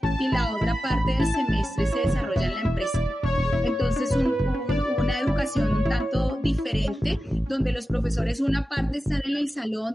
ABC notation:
X:1
M:4/4
L:1/16
Q:1/4=103
K:Amix
V:1 name="Analog polysynth"
a2 b6 a4 c4 | e3 d3 c6 B4 | d2 d4 c6 z4 | z16 |]
V:2 name="Synth arpeggio sound"
C2 E2 E2 D2 E E2 C2 E2 C | B,2 E2 E2 D2 E E2 D2 E2 C | D2 E2 E2 D2 E E2 C2 E2 C | z16 |]
V:3 name="FM bass" clef=bass
A,,, z A,,, z A,,, z A,,, A,,, A,,, z A,,, z A,,, z F,,, z | E,,, z E,,, z E,,, z E,,, E,,, E,,, z E,,, z E,,, z F,,, z | G,,, z G,,, z G,,, z G,,, G,,, A,,, z A,,, z A,,, z G,,, z | A,,, z A,,, z A,,, z A,,, A,,, A,,, z A,,, z A,,, z G,,, z |]